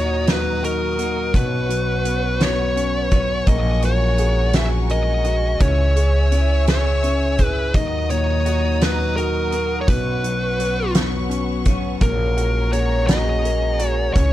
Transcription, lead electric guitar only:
0.00 0.31 C#5 medium
0.30 0.64 B4 medium
0.65 1.35 A#4 medium
1.36 2.45 B4 medium
2.42 3.48 C#5 loud
3.48 3.81 D#5 loud
3.85 4.56 C#5 loud
4.56 4.66 E5 loud
4.91 5.61 D#5 loud
5.61 6.64 C#5 medium
6.69 7.45 C#5 medium
7.45 7.75 B4 medium
7.76 8.08 D#5 loud
8.11 8.84 C#5 loud
8.83 9.16 B4 medium
9.16 9.77 A#4 medium
9.81 9.88 C#5 medium
9.88 10.91 B4 medium
12.02 12.69 A#4 medium
12.72 13.07 C#5 loud
13.07 13.84 D#5 loud
13.84 14.13 C#5 loud
14.14 14.33 C#5 medium

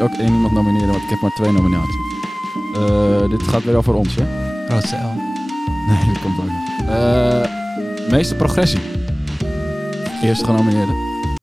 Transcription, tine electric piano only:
0.00 0.25 G3 medium
0.00 0.26 A#3 medium
0.00 0.26 D4 medium
0.00 0.26 D#4 medium
0.46 1.15 G3 medium
0.46 1.16 A#3 medium
0.46 1.16 D4 medium
0.46 1.16 D#4 medium
1.57 2.18 G3 medium
1.57 2.19 A#3 medium
1.57 2.19 D4 medium
1.57 2.19 D#4 medium
2.55 2.86 G3 medium
2.55 2.86 A#3 medium
2.55 2.86 D4 medium
2.55 2.87 D#4 medium
3.07 3.76 G3 medium
3.07 3.77 A#3 medium
3.07 3.77 D4 medium
3.07 3.77 F4 medium
4.17 4.79 G3 medium
4.17 4.79 A#3 medium
4.17 4.80 C4 medium
4.17 4.80 D#4 medium
5.15 5.46 G3 medium
5.15 5.46 A#3 medium
5.15 5.47 D4 medium
5.15 5.47 D#4 medium
5.67 6.38 D#3 medium
5.67 6.37 G3 medium
5.67 6.37 A#3 medium
5.67 6.38 D4 medium
6.78 7.40 G#3 medium
6.78 7.40 A#3 medium
6.78 7.40 D#4 medium
6.78 7.41 G4 medium
7.76 8.07 G#3 medium
7.76 8.07 A#3 medium
7.76 8.08 D#4 medium
7.76 8.08 G#4 medium
8.09 8.25 G#3 medium
8.09 8.26 C4 medium
8.09 8.26 D4 medium
8.09 8.26 F4 medium
8.29 8.98 G#3 medium
8.29 8.98 C4 medium
8.29 8.99 D4 medium
8.29 8.99 F4 medium
9.40 10.02 D3 medium
9.40 10.01 A3 medium
9.40 10.02 F4 medium
9.40 10.02 G4 medium
10.37 10.68 A3 medium
10.37 10.69 D4 medium
10.37 10.69 F4 medium
10.37 10.69 A#4 medium
10.89 11.38 A#3 medium
10.89 11.38 D4 medium
10.89 11.38 F4 medium
10.89 11.38 A#4 medium

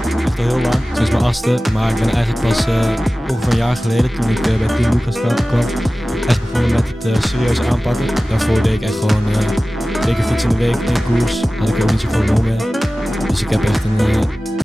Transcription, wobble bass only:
0.04 0.26 D2 medium
0.27 0.72 E1 loud
0.74 0.95 D2 medium
0.97 1.32 D2 medium
1.81 2.12 E1 loud
2.13 2.58 E1 loud
2.60 2.95 E1 medium
2.97 3.28 G1 loud
3.99 4.44 E1 loud
4.46 4.68 D2 loud
4.69 5.04 D2 medium
5.53 5.84 E1 medium
5.85 6.30 E1 loud
6.55 6.90 D2 medium
7.16 7.47 G1 loud
7.48 7.70 D2 medium
7.71 8.16 E1 loud
8.18 8.40 D2 loud
8.41 8.76 D2 medium
9.25 9.56 E1 medium
9.57 10.02 E1 medium
10.04 10.49 D2 medium
10.50 10.86 E1 loud
10.88 11.09 E1 loud
11.11 11.32 G1 medium
11.43 11.88 E1 loud
11.90 12.12 D2 medium
12.13 12.48 D2 loud
12.97 13.28 E1 medium
13.29 13.75 E1 loud
13.99 14.35 D2 medium

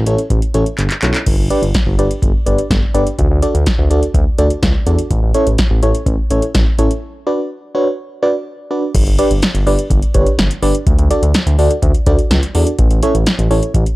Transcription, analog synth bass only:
0.07 0.16 A1 loud
0.30 0.40 A1 loud
0.55 0.64 A1 loud
0.79 0.88 G1 medium
1.03 1.12 B1 medium
1.27 1.36 G1 loud
1.38 1.48 G1 medium
1.62 1.72 G1 medium
1.86 1.96 G1 loud
1.99 2.08 G1 loud
2.22 2.32 G1 loud
2.46 2.56 G1 loud
2.71 2.80 G1 loud
2.94 3.04 G1 loud
3.19 3.28 D2 loud
3.31 3.40 D2 loud
3.55 3.64 D2 loud
3.79 3.88 D2 medium
3.91 4.00 D2 loud
4.14 4.24 D2 loud
4.39 4.48 D2 loud
4.63 4.72 C#2 loud
4.87 4.96 E2 medium
5.11 5.20 A1 loud
5.22 5.32 A1 loud
5.47 5.56 A1 medium
5.71 5.80 A1 loud
5.83 5.92 A1 loud
6.06 6.16 A1 loud
6.31 6.40 A1 loud
6.55 6.64 A1 loud
6.79 6.88 A1 loud
8.95 9.04 G1 loud
9.07 9.16 G1 medium
9.31 9.40 G1 medium
9.55 9.64 G1 loud
9.66 9.76 G1 loud
9.90 10.00 G1 loud
10.15 10.24 G1 loud
10.38 10.48 G1 loud
10.63 10.72 G1 loud
10.87 10.96 D2 loud
10.99 11.08 D2 loud
11.23 11.32 D2 loud
11.47 11.56 D2 loud
11.59 11.68 D2 loud
11.82 11.92 D2 loud
12.07 12.16 D2 loud
12.30 12.40 C#2 loud
12.55 12.64 E2 medium
12.79 12.88 A1 loud
12.91 13.00 A1 loud
13.15 13.24 A1 medium
13.39 13.48 A1 loud
13.51 13.60 A1 loud
13.74 13.84 A1 loud

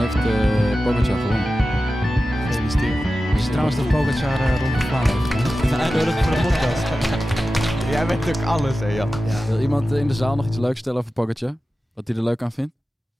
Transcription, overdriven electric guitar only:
0.00 0.14 D3 medium
0.15 1.01 B2 medium
1.02 1.30 B3 medium
1.31 1.59 A3 medium
1.60 2.16 B2 medium
2.18 2.45 B2 medium
2.46 3.03 D3 medium
3.05 3.32 F#3 medium
3.34 4.19 B2 medium
4.20 4.48 A2 medium
4.49 4.77 D3 medium
4.77 5.63 B2 medium
5.64 5.92 B3 medium
5.93 6.21 A3 medium
6.22 6.51 B2 medium
6.50 10.61 A2 medium
6.50 10.61 E3 medium
6.50 10.62 A3 medium
6.50 10.62 C#4 medium
6.50 10.63 E4 medium

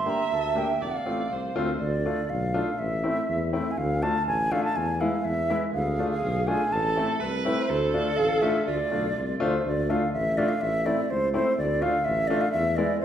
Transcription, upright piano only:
0.06 0.19 A#3 medium
0.06 0.19 D4 medium
0.06 0.19 G4 medium
0.55 0.68 A#3 medium
0.55 0.68 D4 medium
0.55 0.69 G4 medium
1.06 1.18 A3 medium
1.06 1.19 C4 medium
1.06 1.19 F4 medium
1.56 1.68 A3 medium
1.56 1.68 C4 medium
1.56 1.68 F4 medium
2.06 2.18 A3 medium
2.06 2.18 D4 medium
2.06 2.18 F4 medium
2.54 2.67 A3 medium
2.54 2.67 D4 medium
2.54 2.67 F4 medium
3.04 3.16 A3 medium
3.04 3.16 C4 medium
3.04 3.16 E4 medium
3.53 3.66 A3 medium
3.53 3.65 C4 medium
3.53 3.66 E4 medium
4.03 4.15 A3 medium
4.03 4.15 D4 medium
4.03 4.15 F4 medium
4.52 4.64 A3 medium
4.52 4.64 D4 medium
4.52 4.64 F4 medium
5.01 5.13 G#3 medium
5.01 5.13 B3 medium
5.01 5.13 E4 medium
5.50 5.62 G#3 medium
5.50 5.62 B3 medium
5.50 5.62 E4 medium
5.99 6.11 A3 medium
5.99 6.11 D4 medium
5.99 6.11 F4 medium
6.48 6.60 A3 medium
6.48 6.60 D4 medium
6.48 6.60 F4 medium
6.97 7.09 A3 medium
6.97 7.09 C4 medium
6.97 7.09 E4 medium
7.45 7.58 A3 medium
7.45 7.58 C4 medium
7.45 7.58 E4 medium
7.94 8.06 A3 medium
7.94 8.06 D4 medium
7.94 8.06 F4 medium
8.42 8.55 A3 medium
8.42 8.55 D4 medium
8.42 8.55 F4 medium
8.91 9.04 A3 medium
8.91 9.04 D4 medium
8.91 9.04 F4 medium
9.40 9.52 A3 medium
9.40 9.52 D4 medium
9.40 9.52 F4 loud
9.89 10.01 A3 medium
9.89 10.01 D4 medium
9.89 10.01 F4 medium
10.38 10.50 A3 medium
10.38 10.50 D4 medium
10.38 10.50 F4 medium
10.86 10.98 A3 medium
10.86 10.98 C4 medium
10.86 10.98 E4 medium
11.34 11.46 A3 medium
11.34 11.46 C4 medium
11.34 11.46 E4 medium
11.81 11.94 A3 medium
11.81 11.94 D4 medium
11.81 11.94 F4 medium
12.30 12.42 A3 medium
12.30 12.42 D4 medium
12.30 12.42 F4 medium
12.78 12.90 G#3 medium
12.78 12.90 B3 medium
12.78 12.90 E4 medium

